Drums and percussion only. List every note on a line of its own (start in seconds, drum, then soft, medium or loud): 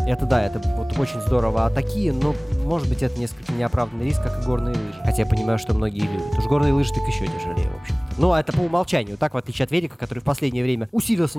0.30 closed hi-hat medium
0.63 kick medium
0.63 closed hi-hat soft
0.63 shaker soft
0.93 snare loud
0.93 closed hi-hat medium
1.26 kick medium
1.26 shaker medium
1.57 kick loud
1.57 closed hi-hat loud
1.89 shaker medium
2.21 snare loud
2.21 closed hi-hat medium
2.52 kick medium
2.52 shaker medium
2.84 kick medium
2.84 closed hi-hat medium
3.16 closed hi-hat soft
3.16 shaker soft
3.46 snare loud
3.46 closed hi-hat medium
3.79 snare soft
3.79 shaker soft
4.10 kick loud
4.10 closed hi-hat loud
4.42 shaker medium
4.74 snare loud
4.74 closed hi-hat medium
5.05 kick loud
5.05 shaker medium
5.37 closed hi-hat medium
5.69 kick medium
5.69 closed hi-hat soft
5.69 shaker soft
5.99 snare loud
5.99 closed hi-hat medium
6.32 kick medium
6.32 shaker medium
6.63 kick loud
6.63 closed hi-hat loud
6.94 closed hi-hat medium
6.94 shaker medium
7.26 snare loud
7.26 closed hi-hat medium
7.57 kick loud
7.57 shaker medium
7.89 kick loud
7.89 closed hi-hat medium
8.21 kick medium
8.21 closed hi-hat soft
8.21 shaker soft
8.51 snare loud
8.51 closed hi-hat medium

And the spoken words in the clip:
Это да, это вот очень здорово. А такие, ну, может быть, это несколько неоправданный риск, как и горные лыжи. Хотя я понимаю, что многие любят. Уж горные лыжи так еще тяжелее, в общем. Ну, а это по умолчанию, так, в отличие от велика, который в последнее время усилился